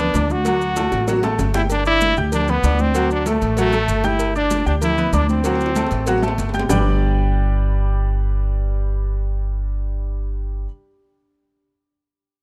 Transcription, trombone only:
0.00 0.33 D4 loud
0.32 1.40 F#4 loud
1.56 1.63 E4 loud
1.72 1.86 D4 loud
1.87 2.15 E4 loud
2.34 2.51 D4 loud
2.50 2.83 B3 loud
2.81 3.12 C4 loud
3.12 3.26 D4 loud
3.28 3.56 A3 medium
3.59 4.08 A3 loud
4.06 4.37 E4 loud
4.37 4.65 D4 loud
4.68 4.75 D4 loud
4.83 5.16 E4 loud
5.15 5.30 D4 loud
5.30 6.35 C4 loud

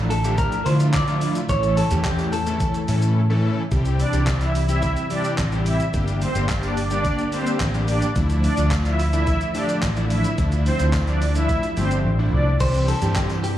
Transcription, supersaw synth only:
3.99 4.11 D4 medium
3.99 4.11 D5 medium
4.41 4.53 E4 medium
4.41 4.52 E5 medium
4.69 4.92 E4 medium
4.69 4.91 E5 medium
5.11 5.22 D4 medium
5.11 5.22 D5 medium
5.66 5.78 E4 medium
5.66 5.77 E5 medium
6.21 6.33 C4 medium
6.21 6.33 C5 loud
6.63 6.75 D4 medium
6.63 6.74 D5 medium
6.91 7.14 D4 medium
6.91 7.13 D5 medium
7.33 7.44 C4 medium
7.33 7.44 C5 medium
7.88 8.00 D4 medium
7.88 8.00 D5 medium
8.44 8.56 D4 medium
8.44 8.55 D5 medium
8.86 8.97 E4 medium
8.86 8.97 E5 medium
9.13 9.36 E4 medium
9.13 9.36 E5 medium
9.55 9.67 D4 medium
9.55 9.66 D5 medium
10.11 10.22 E4 medium
10.11 10.22 E5 medium
10.66 10.78 C4 medium
10.66 10.77 C5 loud
11.08 11.19 D4 medium
11.08 11.19 D5 medium
11.36 11.58 E4 medium
11.36 11.58 E5 medium
11.77 11.89 C4 medium
11.77 11.88 C5 medium
12.33 12.44 D4 medium
12.33 12.44 D5 medium

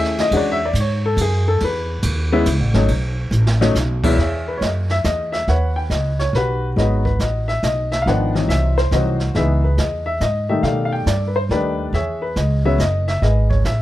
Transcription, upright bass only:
0.00 0.31 D#2 medium
0.31 0.73 E2 medium
0.73 1.16 G#2 medium
1.17 1.59 F#2 loud
1.61 2.02 E2 loud
2.03 2.45 D#2 loud
2.46 2.60 C#2 medium
2.60 2.73 A1 medium
2.74 2.88 G#1 medium
2.89 3.30 B1 medium
3.31 3.73 A1 loud
3.75 4.17 B1 loud
4.17 4.60 E2 medium
4.61 5.03 F#2 medium
5.04 5.46 E2 medium
5.48 5.89 D#2 medium
5.90 6.32 C#2 medium
6.33 6.75 B1 medium
6.76 7.18 G#1 medium
7.19 7.61 A1 medium
7.63 8.04 B1 medium
8.06 8.48 G#1 medium
8.48 8.90 C2 medium
8.91 9.33 C2 medium
9.35 9.76 C#2 medium
9.78 10.19 E2 medium
10.20 10.62 G#2 medium
10.63 11.05 B2 medium
11.06 11.48 G2 medium
11.49 11.91 D#2 medium
11.93 12.34 E2 medium
12.36 12.78 C#2 medium
12.78 13.20 F#1 medium
13.22 13.64 G#1 medium
13.65 13.81 A1 medium

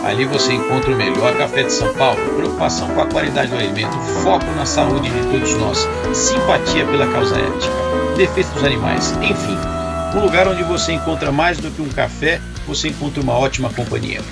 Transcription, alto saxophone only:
0.07 0.28 G4 medium
0.26 0.37 E4 medium
0.39 0.60 G4 medium
0.59 0.89 A4 medium
0.91 1.00 G4 medium
1.02 1.19 G4 medium
1.23 1.32 A4 medium
1.34 1.42 A4 medium
1.53 1.81 B4 loud
1.84 1.89 C5 medium
1.97 2.14 B4 loud
2.17 2.29 A4 loud
2.27 2.49 G4 medium
2.47 2.58 F#4 medium
2.59 3.48 E4 medium
4.07 4.34 G4 medium
4.39 4.72 E4 medium
4.70 4.99 D4 medium
5.02 5.10 E4 medium
5.13 5.29 F#4 medium
5.33 5.66 D#4 medium
5.64 5.73 G4 medium
5.75 5.95 A4 medium
5.93 6.24 B4 loud
6.26 6.58 C5 loud
6.56 6.87 B4 loud
6.88 7.16 A4 medium
7.20 7.52 G4 loud
7.50 7.61 B4 medium
7.62 8.52 C5 medium
8.88 11.31 E5 medium

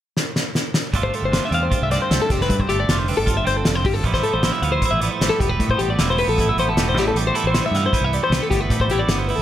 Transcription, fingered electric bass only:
0.94 1.09 G1 medium
1.22 1.38 G1 medium
1.51 1.67 E2 medium
1.81 1.97 C2 medium
2.11 2.18 C2 medium
2.30 2.46 F1 medium
2.49 2.65 G2 medium
2.68 2.84 G1 medium
2.89 3.12 F1 medium
3.18 3.41 G1 medium
3.47 3.62 G1 medium
3.67 3.84 F1 medium
3.84 4.00 G1 medium
4.04 4.20 A1 medium
4.34 4.49 A1 medium
4.62 4.78 D2 medium
4.92 5.08 A1 medium
5.21 5.29 A1 medium
5.40 5.56 E1 medium
5.59 5.75 A2 medium
5.80 5.95 A1 medium
5.99 6.22 E1 medium
6.27 6.51 A1 medium
6.57 6.73 A1 medium
6.76 6.94 E1 medium
6.94 7.10 A1 medium
7.14 7.30 A1 medium
7.44 7.60 A1 medium
7.71 7.88 G2 medium
8.01 8.17 C2 medium
8.30 8.38 C2 medium
8.51 8.67 G1 medium
8.70 8.86 A2 medium
8.88 9.04 A1 medium
9.08 9.32 G1 medium
9.38 9.41 A1 medium

